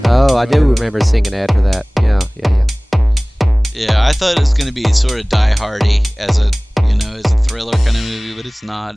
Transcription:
0.05 kick loud
0.29 open hi-hat medium
0.53 kick loud
0.77 open hi-hat loud
1.01 kick loud
1.25 open hi-hat loud
1.49 kick loud
1.73 open hi-hat medium
1.97 kick loud
2.21 open hi-hat medium
2.45 kick loud
2.69 open hi-hat loud
2.93 kick loud
3.17 open hi-hat medium
3.41 kick loud
3.65 open hi-hat medium
3.89 kick loud
4.13 open hi-hat medium
4.37 kick loud
4.61 open hi-hat medium
4.85 kick loud
5.09 open hi-hat medium
5.33 kick medium
5.57 open hi-hat medium
5.81 kick loud
6.05 open hi-hat medium
6.29 kick loud
6.53 open hi-hat medium
6.77 kick loud
7.01 open hi-hat medium
7.25 kick loud
7.49 open hi-hat loud
7.73 kick loud
7.73 crash medium

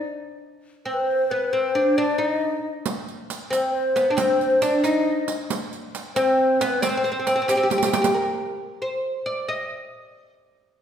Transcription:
0.85 1.31 C4 medium
0.85 0.95 C5 medium
0.94 1.02 B4 medium
1.00 1.32 C5 medium
1.30 1.54 B3 medium
1.30 1.54 B4 medium
1.52 1.75 C4 medium
1.52 1.99 C5 medium
1.75 1.97 D4 medium
1.97 2.18 D4 medium
1.97 2.21 D5 medium
2.18 2.65 D#4 medium
2.18 2.69 D#5 medium
2.86 riq medium
3.08 riq soft
3.30 riq medium
3.50 3.95 C4 medium
3.50 3.72 C5 medium
3.50 riq soft
3.73 4.15 C5 medium
3.96 4.11 B3 medium
3.96 riq soft
4.10 4.18 D4 medium
4.17 4.63 C4 medium
4.17 4.63 C5 medium
4.17 riq medium
4.41 riq soft
4.62 4.83 D4 medium
4.62 4.86 D5 medium
4.62 riq medium
4.84 5.30 D#4 medium
4.84 5.34 D#5 medium
4.84 riq soft
5.28 riq soft
5.50 riq medium
5.73 riq soft
5.95 riq soft
6.15 6.61 C4 loud
6.15 6.36 C5 medium
6.15 riq medium
6.37 6.62 C5 medium
6.60 6.84 B3 loud
6.60 6.83 B4 medium
6.60 riq medium
6.81 6.88 C4 medium
6.81 6.86 D5 medium
6.81 riq medium
6.85 6.96 C4 medium
6.85 7.71 C5 medium
6.97 7.03 C4 medium
7.04 7.10 C4 medium
7.04 riq soft
7.12 7.18 C4 medium
7.19 7.26 C4 medium
7.27 7.34 C4 medium
7.27 riq medium
7.36 7.41 C4 medium
7.42 7.48 C4 medium
7.48 7.56 C4 medium
7.48 7.54 G4 medium
7.48 riq medium
7.56 7.65 C4 medium
7.56 7.62 G4 medium
7.63 7.69 G4 medium
7.70 7.77 G4 medium
7.70 riq medium
7.78 7.85 G4 medium
7.83 7.92 G4 medium
7.83 riq medium
7.93 8.01 G4 medium
7.93 riq medium
8.02 8.10 G4 medium
8.02 riq medium
8.14 8.81 A#4 medium
8.82 9.23 C5 medium
9.26 9.48 D5 medium
9.48 10.33 D#5 medium

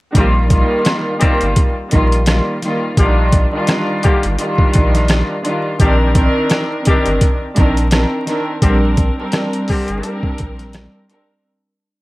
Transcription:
0.14 0.63 A#1 loud
0.14 0.47 D#3 medium
0.14 0.33 D#3 medium
0.14 0.48 G3 medium
0.14 0.33 G3 medium
0.14 0.48 A#3 medium
0.14 0.33 C4 medium
0.14 0.49 F4 loud
0.14 0.33 G4 medium
0.14 kick loud
0.14 closed hi-hat medium
0.50 1.16 D#3 loud
0.50 1.16 G3 medium
0.50 1.17 A#3 medium
0.50 1.17 F4 loud
0.50 kick loud
0.50 closed hi-hat medium
0.85 cross-stick medium
0.85 snare loud
0.85 closed hi-hat medium
1.19 1.71 D#3 medium
1.19 1.42 D#3 medium
1.19 1.42 G3 medium
1.19 1.71 G3 medium
1.19 1.72 A#3 medium
1.19 1.42 C4 medium
1.19 1.72 F4 loud
1.19 1.42 G4 loud
1.19 kick loud
1.19 closed hi-hat medium
1.41 1.55 G1 medium
1.41 closed hi-hat medium
1.56 kick loud
1.56 closed hi-hat medium
1.91 2.41 A#1 medium
1.91 2.24 D#3 loud
1.91 2.25 G3 medium
1.91 2.25 A#3 medium
1.91 2.25 F4 loud
1.91 kick medium
1.91 closed hi-hat medium
2.12 closed hi-hat medium
2.26 2.59 D#3 medium
2.26 2.60 G3 medium
2.26 2.60 A#3 medium
2.26 2.61 F4 medium
2.26 cross-stick medium
2.26 snare loud
2.26 closed hi-hat medium
2.62 2.95 D#3 medium
2.62 2.95 G3 medium
2.62 2.96 A#3 medium
2.62 2.96 F4 medium
2.62 snare soft
2.62 closed hi-hat medium
2.96 3.45 A#1 loud
2.96 3.13 D3 medium
2.96 3.48 D#3 loud
2.96 3.48 G3 medium
2.96 3.13 G3 medium
2.96 3.13 A#3 medium
2.96 3.48 D4 medium
2.96 3.49 F4 loud
2.96 3.13 G4 medium
2.96 kick loud
2.96 closed hi-hat medium
3.32 kick loud
3.32 closed hi-hat medium
3.52 4.32 D#3 medium
3.52 4.33 G3 medium
3.52 4.33 D4 medium
3.52 4.33 F4 loud
3.67 cross-stick medium
3.67 snare loud
3.67 closed hi-hat medium
4.02 4.25 D3 loud
4.02 4.25 G3 medium
4.02 4.25 A#3 loud
4.02 4.25 G4 loud
4.02 kick loud
4.02 closed hi-hat medium
4.23 4.37 G1 medium
4.23 closed hi-hat medium
4.38 5.37 D#3 loud
4.38 5.37 G3 medium
4.38 5.38 D4 medium
4.38 5.38 F4 loud
4.38 closed hi-hat medium
4.58 kick medium
4.73 5.23 A#1 medium
4.73 kick medium
4.73 closed hi-hat medium
4.95 snare soft
4.95 closed hi-hat medium
5.08 cross-stick loud
5.08 snare loud
5.08 closed hi-hat medium
5.43 5.77 D#3 medium
5.43 5.77 G3 medium
5.43 5.78 D4 medium
5.43 5.78 F4 medium
5.43 closed hi-hat medium
5.79 6.28 A#1 loud
5.79 5.95 D#3 medium
5.79 6.12 D#3 medium
5.79 5.95 G3 medium
5.79 6.13 C4 medium
5.79 5.95 D4 medium
5.79 6.13 D4 medium
5.79 5.95 G4 medium
5.79 6.14 A#4 loud
5.79 kick loud
5.79 closed hi-hat medium
6.14 6.80 D#3 loud
6.14 6.81 C4 medium
6.14 6.81 D4 medium
6.14 6.82 A#4 loud
6.14 kick loud
6.14 closed hi-hat medium
6.50 cross-stick medium
6.50 snare loud
6.50 closed hi-hat medium
6.84 7.36 D#3 medium
6.84 7.09 D#3 medium
6.84 7.09 G3 loud
6.84 7.36 C4 medium
6.84 7.37 D4 medium
6.84 7.09 D4 medium
6.84 7.09 G4 loud
6.84 7.37 A#4 loud
6.84 kick medium
6.84 closed hi-hat medium
7.06 7.19 G1 medium
7.06 closed hi-hat medium
7.21 kick medium
7.21 closed hi-hat medium
7.55 8.05 A#1 medium
7.55 7.89 D#3 medium
7.55 7.89 C4 medium
7.55 7.89 D4 medium
7.55 7.90 A#4 loud
7.55 kick medium
7.55 closed hi-hat medium
7.77 closed hi-hat medium
7.90 8.24 D#3 medium
7.90 8.24 C4 medium
7.90 8.25 D4 medium
7.90 8.25 A#4 medium
7.90 cross-stick loud
7.90 snare loud
7.90 closed hi-hat medium
8.26 8.59 D#3 medium
8.26 8.60 C4 medium
8.26 8.60 D4 medium
8.26 8.60 A#4 medium
8.26 snare soft
8.26 closed hi-hat medium
8.62 9.10 A#1 loud
8.62 8.78 D3 medium
8.62 9.13 G3 loud
8.62 8.78 G3 medium
8.62 8.78 C4 medium
8.62 9.13 C4 medium
8.62 9.14 D4 loud
8.62 8.78 G4 medium
8.62 9.14 A#4 loud
8.62 kick loud
8.62 closed hi-hat medium
8.97 kick loud
8.97 closed hi-hat medium
9.17 9.97 G3 medium
9.17 9.97 C4 medium
9.17 9.98 D4 medium
9.17 9.98 A#4 loud
9.32 cross-stick medium
9.32 snare loud
9.32 closed hi-hat medium
9.53 closed hi-hat medium
9.68 10.16 D3 loud
9.68 10.16 G3 loud
9.68 10.16 C4 loud
9.68 10.16 G4 loud
9.68 kick medium
9.68 open hi-hat medium
9.88 10.02 G1 loud
9.88 closed hi-hat medium
10.03 11.02 G3 medium
10.03 11.02 C4 medium
10.03 11.03 D4 medium
10.03 11.03 A#4 loud
10.03 closed hi-hat medium
10.23 kick medium
10.38 10.88 A#1 medium
10.38 kick medium
10.38 closed hi-hat medium
10.59 snare soft
10.59 closed hi-hat medium
10.73 cross-stick loud
10.73 snare loud
10.73 closed hi-hat medium
11.08 11.42 G3 medium
11.08 11.42 C4 medium
11.08 11.42 D4 medium
11.08 11.43 A#4 medium
11.08 closed hi-hat medium

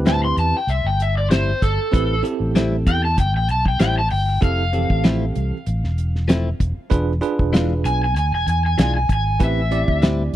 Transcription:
0.00 0.32 D2 medium
0.00 0.58 C4 medium
0.00 0.57 E4 medium
0.00 0.58 G4 medium
0.00 0.58 B4 medium
0.06 0.26 A2 medium
0.06 0.26 G3 medium
0.06 0.26 C4 medium
0.06 0.26 E4 medium
0.06 0.24 A5 medium
0.06 snare loud
0.06 closed hi-hat medium
0.24 0.38 C6 medium
0.37 0.52 E2 medium
0.37 0.55 A5 medium
0.37 closed hi-hat medium
0.57 0.70 G5 medium
0.67 0.83 C2 medium
0.67 0.85 E5 medium
0.67 closed hi-hat medium
0.84 1.52 G1 medium
0.84 1.00 G5 medium
1.00 1.17 E5 medium
1.00 closed hi-hat medium
1.18 1.31 D5 medium
1.30 1.50 A2 medium
1.30 1.51 G3 medium
1.30 1.51 C4 medium
1.30 1.51 E4 medium
1.30 1.61 C5 medium
1.30 snare medium
1.30 closed hi-hat medium
1.62 1.77 G1 medium
1.62 2.23 A4 medium
1.62 kick medium
1.62 closed hi-hat medium
1.78 muted fingered electric bass stroke soft
1.92 2.21 A1 medium
1.92 2.14 C4 medium
1.92 2.14 E4 medium
1.92 2.14 G4 medium
1.92 2.14 B4 medium
1.92 kick loud
1.92 closed hi-hat medium
2.23 3.06 C4 medium
2.23 3.06 E4 medium
2.23 3.06 G4 medium
2.23 3.07 A4 medium
2.23 closed hi-hat medium
2.40 2.87 A1 medium
2.55 2.75 A2 medium
2.55 2.75 G3 medium
2.55 2.75 C4 medium
2.55 2.76 E4 medium
2.55 snare loud
2.55 closed hi-hat medium
2.87 3.19 E2 medium
2.87 3.04 G5 medium
2.87 kick medium
2.87 closed hi-hat medium
3.05 3.18 A5 medium
3.18 3.34 G1 medium
3.18 3.35 G5 medium
3.18 kick medium
3.18 closed hi-hat medium
3.34 3.47 A1 medium
3.34 3.50 G5 medium
3.49 3.77 B1 medium
3.49 3.66 A5 medium
3.49 closed hi-hat medium
3.66 3.81 G5 medium
3.66 kick medium
3.80 4.08 A1 medium
3.80 4.00 A2 medium
3.80 4.00 G3 medium
3.80 4.00 C4 medium
3.80 4.00 E4 medium
3.80 3.97 G5 medium
3.80 snare medium
3.80 closed hi-hat medium
3.99 4.11 A5 medium
4.10 4.39 G1 medium
4.10 4.42 G5 medium
4.10 open hi-hat medium
4.41 4.84 F1 loud
4.41 4.63 C4 medium
4.41 4.63 E4 medium
4.41 4.63 G4 medium
4.41 4.63 A4 medium
4.41 5.03 F5 medium
4.41 kick loud
4.41 closed hi-hat medium
4.73 5.56 E3 medium
4.73 5.56 C4 medium
4.73 5.56 G4 medium
4.73 5.56 A4 medium
4.73 closed hi-hat medium
4.90 5.30 A1 medium
4.90 kick medium
5.04 5.24 F3 medium
5.04 5.24 A3 medium
5.04 5.24 C4 medium
5.04 5.25 E4 loud
5.04 snare loud
5.04 closed hi-hat medium
5.35 5.51 C2 medium
5.35 closed hi-hat medium
5.66 5.82 A1 medium
5.66 closed hi-hat medium
5.84 6.51 E1 medium
5.84 snare soft
5.98 closed hi-hat medium
6.16 snare soft
6.28 6.48 F3 medium
6.28 6.49 A3 medium
6.28 6.49 C4 medium
6.28 6.49 E4 medium
6.28 snare loud
6.28 closed hi-hat medium
6.60 6.75 E1 medium
6.60 kick medium
6.60 closed hi-hat medium
6.78 muted fingered electric bass stroke soft
6.90 7.19 E1 loud
6.90 7.12 D4 medium
6.90 7.12 F4 medium
6.90 7.12 G#4 medium
6.90 7.12 B4 medium
6.90 kick loud
6.90 closed hi-hat medium
7.21 8.04 D4 medium
7.21 8.04 F4 medium
7.21 8.04 G#4 medium
7.21 8.05 B4 medium
7.21 closed hi-hat medium
7.39 7.85 E1 medium
7.39 kick medium
7.53 7.73 E3 medium
7.53 7.73 G#3 medium
7.53 7.73 D4 medium
7.53 7.73 F4 medium
7.53 snare loud
7.53 closed hi-hat medium
7.85 8.16 B1 medium
7.85 8.01 G#5 loud
7.85 snare soft
7.85 closed hi-hat medium
8.04 8.16 G#5 medium
8.16 8.32 D2 medium
8.16 8.33 G#5 medium
8.16 closed hi-hat medium
8.32 8.45 E1 medium
8.32 8.48 G#5 medium
8.47 8.74 E2 medium
8.47 8.64 G#5 medium
8.47 closed hi-hat medium
8.66 8.79 G#5 medium
8.78 9.05 B1 medium
8.78 8.97 E3 medium
8.78 8.98 G#3 medium
8.78 8.98 D4 medium
8.78 8.98 F4 medium
8.78 8.95 G#5 loud
8.78 snare loud
8.78 closed hi-hat medium
8.97 9.10 G#5 medium
9.09 9.37 G#1 medium
9.09 9.41 G#5 medium
9.09 kick medium
9.09 closed hi-hat medium
9.40 9.82 A1 loud
9.40 9.61 C4 medium
9.40 9.61 E4 medium
9.40 9.61 G4 medium
9.40 9.61 B4 medium
9.40 10.02 E5 medium
9.40 kick loud
9.40 closed hi-hat medium
9.71 10.35 C4 medium
9.71 10.35 E4 medium
9.71 10.35 G4 medium
9.71 10.35 D5 medium
9.71 closed hi-hat medium
9.88 10.28 D2 medium
9.88 kick medium
10.02 10.22 A2 medium
10.02 10.22 G3 medium
10.02 10.22 C4 medium
10.02 10.23 E4 medium
10.02 snare loud
10.02 closed hi-hat medium

